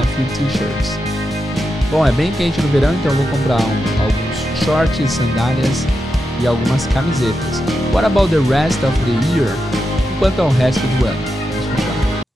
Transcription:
0.02 G#1 G#2 D#3 G#3 C4 D#4 G#4 C5, kick, open hi-hat
0.06 D#5
0.27 G#1 G#3 C4 D#4 G#4 C5 D#5, open hi-hat
0.52 G#1 G#3 C4 D#4 G#4 C5 D#5, snare, open hi-hat
0.69 snare
0.78 G#1 G#3 C4 D#4 G#4, kick, open hi-hat
1.05 G#1, open hi-hat
1.30 G#1, open hi-hat
1.54 G#1 G#2 D#3 G#3 C4 D#4 G#4, snare, open hi-hat
1.81 G#1 G#2 D#3 G#3 C4 D#4 G#4, kick, open hi-hat
2.05 G#1 G#2 D#3 G#3 C4 D#4 G#4, kick, open hi-hat
2.31 G#1 G#3 C4 D#4 G#4, open hi-hat
2.57 G#1 G#3 C4 D#4 G#4, snare, open hi-hat
2.83 G#1 G#3 C4 D#4 G#4, kick, open hi-hat
3.06 G#1 G4 A4 A#4, open hi-hat
3.34 G#1 G4 A#4, open hi-hat
3.58 G#1 G#2 D#3 G#3 C4 D#4 G#4 C5, snare, open hi-hat
3.83 G#1 G#2 D#3 G#3 C4 D#4 G#4 C5, snare
3.97 floor tom
4.08 D#1 D#2 A#2 D#3 G3 A#3 D#4 C5 D#5, kick, open hi-hat
4.35 D#1 D#3 G3 A#3 D#4 C5 D#5, open hi-hat
4.61 D#1 D#3 G3 A#3 D#4 C5 D#5, snare, open hi-hat
4.85 D#1 D#3 G3 A#3 D#4, kick, open hi-hat
5.12 D#1, open hi-hat
5.37 D#1, open hi-hat
5.63 D#1 D#2 A#2 D#3 G3 A#3 D#4, snare, open hi-hat
5.88 D#1 D#2 A#2 D#3 G3 A#3 D#4, kick, open hi-hat
6.13 D#1 D#2 A#2 D#3 G3 A#3 D#4, kick, open hi-hat
6.38 D#1 D#3 G3 A#3 D#4, open hi-hat
6.60 A4
6.65 D#1 D#3 G3 A#3 D#4 A#4, snare, open hi-hat
6.82 G4
6.91 D#1 D#3 G3 A#3 D#4, kick, open hi-hat
7.00 F4
7.11 A4
7.16 D#1 A#4, open hi-hat
7.32 G4
7.41 D#1, open hi-hat
7.52 F4
7.66 D#1 D#2 A#2 D#3 G3 A#3 C4 D#4, snare, open hi-hat
7.93 D#1 D#2 A#2 D#3 G3 A#3 D#4, kick, open hi-hat
8.18 G#1 G#2 D#3 G#3 C4 D#4 G#4, kick, open hi-hat
8.44 G#1 G#3 C4 D#4 G#4, open hi-hat
8.67 G#1 G#3 C4 A4, snare, open hi-hat
8.71 D#4 G#4 A#4
8.85 G4, snare
8.95 G#1 G#3 C4 D#4 G#4, kick, open hi-hat
9.02 F4
9.17 G#1 A4
9.22 A#4, open hi-hat
9.39 G4
9.47 G#1, open hi-hat
9.55 F4
9.72 G#1 G#2 D#3 G#3 C4 D#4 G#4, snare, open hi-hat
9.98 G#1 G#2 D#3 G#3 C4 D#4 G#4, kick, open hi-hat
10.23 G#1 G#2 D#3 G#3 C4 D#4 G#4, kick, open hi-hat
10.48 G#1 G#3 C4 D#4 G#4, open hi-hat
10.74 G#1 G#3 C4 D#4 G#4 G5, snare, open hi-hat
10.90 snare
11.00 G#1 G#3 C4 D#4 G#4 F5, kick, open hi-hat
11.10 D#5
11.24 G#1 F5, open hi-hat
11.38 D#5
11.50 G#1 C5, open hi-hat
11.65 A#4
11.74 G#1 G#2 D#3 B4 C5, open hi-hat
11.78 G#3 C4 D#4 G#4, snare
11.90 A#4
12.02 G#1 D#3 G#3 C4 D#4 G4 G#4, kick, open hi-hat
12.06 G#2

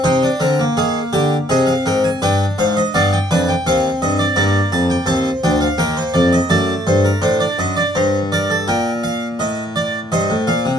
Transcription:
0.04 C3 D#4 C5 G5
0.23 D4
0.40 D3 C4 A#4
0.59 A#3
0.77 D#3 G#4 F5
1.13 D3 G4
1.49 C3 C4 G#4 D#5
1.67 F5
1.86 G#2 A#4 G5
2.04 G#5
2.22 G2 D4 B4 G5
2.58 G#2 C5 F5
2.77 D#5
2.94 G2 B3 D5 F5
3.13 G5
3.31 F2 D4 B4 G#5
3.48 G5
3.66 D#2 C4 C5 F5
4.02 G2 D#5
4.19 D5
4.36 G2 A#3 D5 A#5
4.72 F2 A5
4.90 G5
5.06 D#2 C4 C5 A5
5.44 D2 D4 G5
5.61 F5
5.78 D#2 A#3 A#4 G5
5.97 C5
6.14 F2 D5
6.33 D#5
6.50 F#2 A3 D5 A5
6.87 G2 C5
7.05 A#4
7.22 A2 D4 C5
7.40 D5
7.59 F#2 D#5
7.77 D5
7.95 G2 C5 A#5
8.32 A#4 D5
8.50 A4
8.68 A#2 A#4 G5
9.04 F5
9.39 A2 D#5
9.76 D5
10.12 G2 C5 D#5
10.30 A2
10.47 A#2 F5
10.65 C3

